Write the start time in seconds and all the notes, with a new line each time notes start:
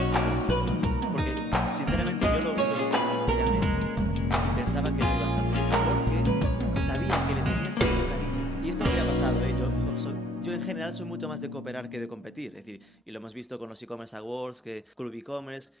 Already playing: B1 A#2 F#3 C#4 D#4 C#5
0.00 D#4 F#4
0.14 A#3, clap, closed hi-hat, cabasa
0.33 cabasa
0.48 B1 B4, high bongo, cabasa
0.66 closed hi-hat, mid tom, low conga, cabasa
0.83 B1 A#4, kick, closed hi-hat, high conga, cabasa
1.02 closed hi-hat, mid tom, cabasa
1.18 D#4, kick, high bongo, cabasa
1.37 closed hi-hat, high bongo, cabasa
1.53 B1, clap, closed hi-hat, cabasa
1.87 F#1 A#3, kick, mid tom, low conga, cabasa
2.07 closed hi-hat, cabasa
2.21 A#1 A#2 G#3 A#3 C#4 F4 G#4 D#5, kick, closed hi-hat, cabasa
2.41 closed hi-hat, cabasa
2.57 C#4 C#5, high conga, cabasa
2.74 A#2 C#4 F4, closed hi-hat, cabasa
2.79 G#4
2.93 B4, clap, closed hi-hat, cabasa
3.12 cabasa
3.28 A#1 A#4, high bongo, cabasa
3.45 closed hi-hat, mid tom, low conga, cabasa
3.62 F1 G#3, kick, closed hi-hat, high conga, cabasa
3.81 closed hi-hat, cabasa
3.97 F1, kick, mid tom, high conga, cabasa
4.16 closed hi-hat, cabasa
4.32 clap, closed hi-hat, cabasa
4.51 low conga
4.67 A#1, high bongo, cabasa
4.85 closed hi-hat, high bongo, cabasa
5.01 A#3 C#4 F4 G#4, kick, closed hi-hat, cabasa
5.21 closed hi-hat, cabasa
5.37 high conga, cabasa
5.53 A#3 C#4 F4, closed hi-hat, cabasa
5.58 G#4
5.72 G#3 A#4, clap, closed hi-hat, cabasa
5.91 closed hi-hat, cabasa
6.07 A#1, high bongo, cabasa
6.25 B4, closed hi-hat, mid tom, low conga, cabasa
6.41 A#1 C#5, kick, closed hi-hat, high conga, cabasa
6.60 closed hi-hat, mid tom, cabasa
6.76 F1 C#4, kick, high bongo, cabasa
6.95 closed hi-hat, high bongo, cabasa
7.11 clap, closed hi-hat, cabasa
7.30 closed hi-hat, cabasa
7.46 A#1 G#3, kick, mid tom, low conga, cabasa
7.65 closed hi-hat, cabasa
7.77 B1 A#3 C#4, impact
7.81 A#2 F#3 C#4 D#4 B4, kick, snare
7.85 F#4
8.81 A#2 C#4
8.85 B1 A#3 D#4 B4, kick, crash
8.89 F#4